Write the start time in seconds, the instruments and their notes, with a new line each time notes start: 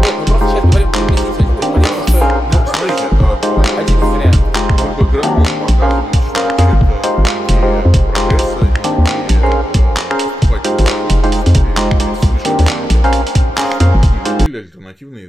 Already playing: synth stab G#3 D#4 F4 G4 C5
0.04 clap
0.27 fm bass F1, closed hi-hat
0.41 synth stab G#3 D#4 F4 G4 C5
0.64 fm bass F2
0.72 fm bass F1, kick, closed hi-hat
0.94 synth stab G#3 D#4 F4 G4 C5, clap
1.09 finger snap, kick
1.17 synth stab G#3 D#4 F4 G4 C5, closed hi-hat
1.40 fm bass C2, kick
1.62 synth stab D#3 A#3 C4 D4 G4, closed hi-hat
1.76 fm bass D#2
1.85 clap
2.07 fm bass A#1, closed hi-hat
2.21 synth stab C#4 G#4 A#4 C5 F5
2.30 finger snap
2.52 fm bass A#2, kick, closed hi-hat
2.75 clap
2.89 synth stab C#4 G#4 A#4 C5 F5, finger snap
2.98 closed hi-hat
3.12 fm bass G#1
3.20 fm bass F1, kick
3.43 synth stab G#3 D#4 F4 G4 C5, closed hi-hat
3.57 fm bass G#1
3.65 clap
3.88 fm bass F1, closed hi-hat
4.02 synth stab G#3 D#4 F4 G4 C5
4.24 fm bass F2
4.33 fm bass F1, kick, closed hi-hat
4.55 synth stab G#3 D#4 F4 G4 C5, clap
4.69 finger snap, kick
4.78 synth stab G#3 D#4 F4 G4 C5, closed hi-hat
5.01 fm bass C2, kick
5.23 synth stab D#3 A#3 C4 D4 G4, closed hi-hat
5.37 fm bass D#2
5.46 clap
5.68 fm bass A#1, closed hi-hat
5.82 synth stab C#4 G#4 A#4 C5 F5
5.91 finger snap
6.13 kick, closed hi-hat
6.36 synth stab C#4 G#4 A#4 C5 F5, clap
6.50 finger snap
6.58 fm bass F2, synth stab C#4 G#4 A#4 C5 F5, closed hi-hat
6.72 fm bass G#1
6.81 fm bass F1, kick
7.03 synth stab G#3 D#4 F4 G4 C5, closed hi-hat
7.17 fm bass G#1
7.26 clap
7.49 fm bass F1, closed hi-hat
7.63 synth stab G#3 D#4 F4 G4 C5
7.85 fm bass F2
7.94 fm bass F1, kick, closed hi-hat
8.16 synth stab G#3 D#4 F4 G4 C5, clap
8.30 finger snap, kick
8.39 synth stab G#3 D#4 F4 G4 C5, closed hi-hat
8.62 fm bass C2, kick
8.75 finger snap
8.84 synth stab D#3 A#3 C4 D4 G4, closed hi-hat
8.98 fm bass D#2
9.07 clap
9.29 fm bass A#1, closed hi-hat
9.43 synth stab C#4 G#4 A#4 C5 F5
9.52 finger snap
9.74 fm bass A#1, kick, closed hi-hat
9.88 fm bass G#1
9.97 clap
10.11 synth stab C#4 G#4 A#4 C5 F5, finger snap
10.19 closed hi-hat
10.42 fm bass F1, kick, closed hi-hat
10.64 synth stab G#3 D#4 F4 G4 C5, closed hi-hat
10.79 fm bass G#1, closed hi-hat
10.87 clap, closed hi-hat
11.10 fm bass F1, closed hi-hat
11.24 synth stab G#3 D#4 F4 G4 C5, closed hi-hat
11.32 closed hi-hat
11.46 fm bass F2, closed hi-hat
11.55 fm bass F1, kick, closed hi-hat
11.77 synth stab G#3 D#4 F4 G4 C5, clap, closed hi-hat
11.91 finger snap, kick
12.00 synth stab G#3 D#4 F4 G4 C5, closed hi-hat
12.22 fm bass C2, kick, closed hi-hat
12.45 synth stab D#3 A#3 C4 D4 G4, closed hi-hat
12.59 fm bass D#2, closed hi-hat
12.67 clap, closed hi-hat
12.90 fm bass A#1, closed hi-hat
13.04 synth stab C#4 G#4 A#4 C5 F5, closed hi-hat
13.13 finger snap, closed hi-hat
13.27 closed hi-hat
13.35 kick, closed hi-hat
13.58 synth stab C#4 G#4 A#4 C5 F5, clap, closed hi-hat
13.72 finger snap
13.80 fm bass F2, synth stab C#4 G#4 A#4 C5 F5, closed hi-hat
13.94 fm bass G#1
14.03 fm bass F1, kick, closed hi-hat
14.25 synth stab G#3 D#4 F4 G4 C5, closed hi-hat
14.39 fm bass G#1, closed hi-hat